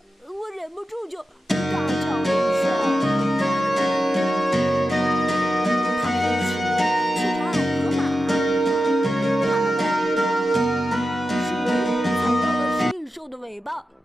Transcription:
1.50 F#1 F#3 C#4 D#4 A#4
1.88 F#3 C#4 D#4 A#4
2.24 F#3 C#4 D#4 A#4 C#5
2.62 F#3 C#4 D#4 A#4
2.81 C#4 D#4 A#4
3.00 C#2 F#3 C#4 D#4 A#4 D#5
3.19 C#4 D#4 A#4
3.38 F#3 C#4 D#4 A#4 C#5
3.76 F#3 C#4 D#4 A#4
4.14 F#3 C#4 D#4 A#4 C#5
4.52 F#1 F#3 B3 D#4 A#4
4.89 F#3 B3 D#4 A#4 D#5
5.28 F#3 B3 D#4 A#4
5.65 F#3 B3 D#4 A#4 D#5
5.83 B3 D#4 A#4
6.02 F#2 F#3 B3 D#4 A#4 F#5
6.22 B3 D#4 A#4
6.41 F#3 B3 D#4 A#4
6.78 F#3 B3 D#4 A#4 A#5
7.16 F#3 B3 D#4 A#4
7.53 F#1 F#3 C#4 D#4 A#4
7.91 F#3 C#4 D#4 A#4
8.28 F#3 C#4 D#4 A#4
8.66 F#3 C#4 D#4 A#4
8.84 C#4 D#4 A#4
9.03 C#2 F#3 C#4 D#4 A#4 C#5
9.22 C#4 D#4 A#4
9.41 F#3 C#4 D#4 A#4
9.79 F#3 C#4 D#4 A#4
10.15 F#3 C#4 D#4 A#4
10.54 F#1 F#3 B3 D#4 A#4
10.91 F#3 B3 D#4 B4
11.29 F#3 B3 D#4
11.65 F#3 B3 D#4 A#4 B4
11.86 B3 D#4 A#4
12.03 F#2 F#3 B3 D#4 A#4 D#5
12.22 B3 D#4 A#4
12.41 F#3 B3 D#4 A#4
12.79 B1 F#3 B3 D#4 A#4 F#5

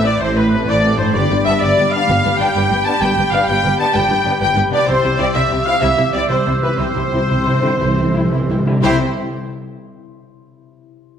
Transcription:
Already playing: A1 A2 A3 E4 A4 B4 G5
0.04 E4 C5 D5
0.19 A1 A2 C4 A4 C5
0.36 E4 B4 C5
0.52 C4 A4
0.66 A1 A2 E4 A4 C5 D5 A5
0.83 C4 A4
0.96 G2 E4 C5
1.01 D4
1.06 G4
1.10 G4 B4 D5
1.14 G1 G2 G4 B4 D5 B5
1.30 G1 G2 G4 B4
1.44 G1 G2 B3 D4 G4 B4 E5
1.61 G1 G2 G4 B4 D5
1.77 G1 G2 G4 B4
1.91 D4 F5
1.95 B3
2.08 G1 G2 G4 B4
2.23 G1 G2 G4 B4
2.39 G1 G2 B3 D4 G4 B4 G5
2.54 G1 G2 G4 B4
2.70 G1 G2 G4 B4
2.85 B3 D4 A5
3.00 G1 G2 G4 B4 G5
3.16 G1 G2 G4 B4
3.31 G1 G2 B3 D4 G4 B4 F5
3.46 G1 G2 G4 B4 G5
3.63 G1 G2 G4 B4
3.78 B3 D4 A5
3.93 G1 G2 G4 B4 G5
4.09 G1 G2 G4 B4
4.24 G1 G2 B3 D4 G4 B4
4.40 G1 G2 G4 B4 G5
4.56 G1 G2 G4 B4
4.70 C3 B3 D4 D5
4.75 E4
4.79 G4
4.84 E4 G4 C5
4.88 C2 C3 G4 C5 E6
4.95 C3
5.03 C2 C3 E4 G4
5.10 C3
5.17 C2 C3 C4 E4 G4 D5
5.21 D5
5.33 C2 C3 E4 G4 E5
5.40 C3
5.47 C3 E4 G4
5.52 C2 C3
5.62 C3 F5
5.66 C3 C4 E4 F5
5.77 C3 G4 E5
5.82 C2 C3 E4 E5
5.92 C3
5.97 C2 C3 E4 G4
6.08 C3
6.12 C2 C3 C4 E4 G4 D5
6.22 C3
6.29 C2 C3 E4 G4 C5
6.36 C3
6.44 C2 C3 E4 G4
6.52 C3
6.59 C3 C4 E4 B4
6.67 C3
6.76 C2 C3 E4 G4 C5
6.84 C3
6.91 C3
6.95 C2 C3 E4 G4
7.05 C3
7.12 C2 C3 C4 E4 G4
7.20 C3
7.28 C2 C3 E4 G4
7.37 C3
7.45 C2 C3 E4 G4
7.53 C3
7.62 C3 D3 C4 E4
7.69 C3
7.77 C2 C3 E3 E4 G4
7.86 C3
7.94 C2 C3 E4 G4
8.02 C3
8.10 C3
8.14 C2 F3 C4 E4 G4
8.19 C3
8.27 C2 C3
8.31 C3 E3 E4 G4
8.42 C3
8.48 C2 C3 E4 G4
8.58 C3
8.66 C3 D3 C4 E4
8.80 C2 C3 C4 E4 G4 C5 C6
8.85 C4 E4 G5

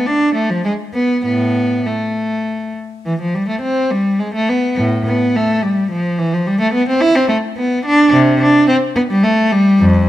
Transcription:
0.06 D4
0.35 A3
0.50 F3
0.65 G#3
0.94 B3
1.25 A2 B3
1.86 A3
3.06 E3
3.21 F3
3.34 G3
3.48 A3
3.61 C4
3.91 G3
4.19 G#3
4.34 A3
4.49 B3
4.78 A2
5.07 B3
5.36 A3
5.63 G3
5.91 F3
6.18 E3
6.33 F3
6.47 G3
6.61 A3
6.73 B3
6.89 C4
7.01 E4
7.15 C4
7.29 A3
7.57 B3
7.86 D4
8.13 C3
8.40 D4
8.68 C4
8.96 B3
9.10 G3
9.23 A3
9.52 G3
9.79 F2

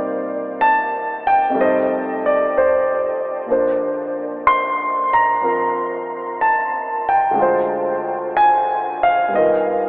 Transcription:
Already playing: C3 G3 A#3 D#4 D5
0.61 A5
1.27 G5
1.50 F2 C3
1.54 G3 A3 D#4
1.60 C5 D#5
2.26 D5
2.58 C5
3.46 A#2 F3 A#3
3.50 D4 C5
4.47 C6
5.13 A#5
5.41 F3 C4 A#4
6.41 A5
7.09 G5
7.31 D2 D3
7.36 G#3 F4
7.42 C5
8.37 G#5
9.03 F5
9.28 G2 G3 B3
9.34 D#4 F4 A#4 D#5

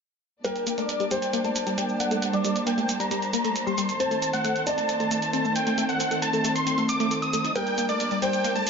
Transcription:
0.44 G3 A#3 D4 A#4 D5 G5 A5, closed hi-hat, shaker
0.56 closed hi-hat, shaker
0.67 A#3, closed hi-hat, shaker
0.78 A3 D5, closed hi-hat, shaker
0.89 closed hi-hat, shaker
1.00 G3, closed hi-hat, shaker
1.11 G3 C5 G5, closed hi-hat, shaker
1.22 closed hi-hat, shaker
1.33 A#3, closed hi-hat, shaker
1.44 A3 A5, closed hi-hat, shaker
1.56 closed hi-hat, shaker
1.67 G3, closed hi-hat, shaker
1.78 G3 G5, closed hi-hat, shaker
1.89 shaker
2.00 A#3 F#5, closed hi-hat, shaker
2.11 A3, closed hi-hat, shaker
2.22 C5, closed hi-hat, shaker
2.33 G3 D5, closed hi-hat, shaker
2.44 G3, closed hi-hat, shaker
2.56 closed hi-hat, shaker
2.67 A#3 G5, closed hi-hat, shaker
2.78 A3, closed hi-hat, shaker
2.89 closed hi-hat, shaker
3.00 G3 A#5, closed hi-hat, shaker
3.11 G3, closed hi-hat, shaker
3.22 closed hi-hat, shaker
3.33 A#3 A#5, closed hi-hat, shaker
3.44 A3, closed hi-hat, shaker
3.56 closed hi-hat, shaker
3.67 G3 C6, shaker
3.78 G3, closed hi-hat, shaker
3.89 closed hi-hat, shaker
4.00 D#3 A3 C4 C5 A5, closed hi-hat, shaker
4.11 A3, closed hi-hat, shaker
4.22 closed hi-hat, shaker
4.33 A3 F#5, closed hi-hat, shaker
4.44 A3, closed hi-hat, shaker
4.56 closed hi-hat, shaker
4.67 C4 D5 A5, closed hi-hat, shaker
4.78 A3, closed hi-hat, shaker
4.89 closed hi-hat, shaker
5.00 A3 A5, closed hi-hat, shaker
5.11 A3, closed hi-hat, shaker
5.22 closed hi-hat, shaker
5.33 C4 A5, closed hi-hat, shaker
5.45 A3, shaker
5.56 G5, closed hi-hat, shaker
5.67 A3, closed hi-hat, shaker
5.78 A3, closed hi-hat, shaker
5.89 F#5, closed hi-hat, shaker
6.00 C4, closed hi-hat, shaker
6.11 A3, closed hi-hat, shaker
6.22 A5, closed hi-hat, shaker
6.33 A3, closed hi-hat, shaker
6.45 A3, closed hi-hat, shaker
6.55 C6, closed hi-hat, shaker
6.67 C4, closed hi-hat, shaker
6.78 A3, closed hi-hat, shaker
6.89 D6, closed hi-hat, shaker
7.00 A3, closed hi-hat, shaker
7.11 A4, closed hi-hat, shaker
7.22 D#6, closed hi-hat, shaker
7.33 A3, closed hi-hat, shaker
7.45 D#4, closed hi-hat, shaker
7.55 G3 A#3 D4 A#4 D5 G5 A5, closed hi-hat, shaker
7.67 closed hi-hat, shaker
7.78 A#3, closed hi-hat, shaker
7.89 A3 D5, closed hi-hat, shaker
8.00 closed hi-hat, shaker
8.11 G3, closed hi-hat, shaker
8.22 G3 C5 G5, closed hi-hat, shaker
8.33 closed hi-hat, shaker
8.44 A#3, closed hi-hat, shaker
8.56 A3 A5, closed hi-hat, shaker

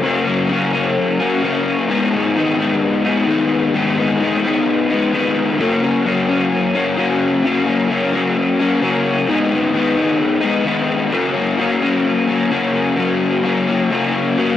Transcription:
0.03 F#2 C#3 F#3 A#3 C#4
0.26 F#3 A#3 C#4
0.49 C#3 F#3 A#3 C#4
0.73 F#3 A#3 C#4
1.19 F#3 A#3 C#4
1.43 C#3 F#3 A#3 C#4
1.89 G#2 D#3 G#3 B3 D#4
2.13 G#3 B3 D#4
2.36 D#3 G#3 B3 D#4
2.58 G#3 B3 D#4
3.04 G#3 B3 D#4
3.27 D#3 G#3 B3 D#4
3.74 G#2 D#3 G#3 B3 D#4
3.97 G#3 B3 D#4
4.20 D#3 G#3 B3 D#4
4.43 G#3 B3 D#4
4.90 G#3 B3 D#4
5.13 D#3 G#3 B3 D#4
5.58 F#2 C#3 F#3 A#3 C#4
5.82 F#3 A#3 C#4
6.05 C#3 F#3 A#3 C#4
6.28 F#3 A#3 C#4
6.73 F#3 A#3 C#4
6.96 C#3 F#3 A#3 C#4
7.43 F#2 C#3 F#3 A#3 C#4
7.66 F#3 A#3 C#4
7.89 C#3 F#3 A#3 C#4
8.13 F#3 A#3 C#4
8.60 F#3 A#3 C#4
8.81 C#3 F#3 A#3 C#4
9.28 G#2 D#3 G#3 B3 D#4
9.51 G#3 B3 D#4
9.73 D#3 G#3 B3 D#4
9.96 G#3 B3 D#4
10.41 G#3 B3 D#4
10.64 D#3 G#3 B3 D#4
11.11 F#2 C#3 F#3 A#3 C#4
11.33 F#3 A#3 C#4
11.57 C#3 F#3 A#3 C#4
11.82 F#3 A#3 C#4
12.27 F#3 A#3 C#4
12.51 C#3 F#3 A#3 C#4
12.97 F#2 C#3 F#3 A#3 C#4
13.43 C#3 F#3 A#3 C#4
13.67 F#3 A#3 C#4
13.90 F#2 C#3 F#3 A#3 C#4
14.37 C#3 F#3 A#3 C#4

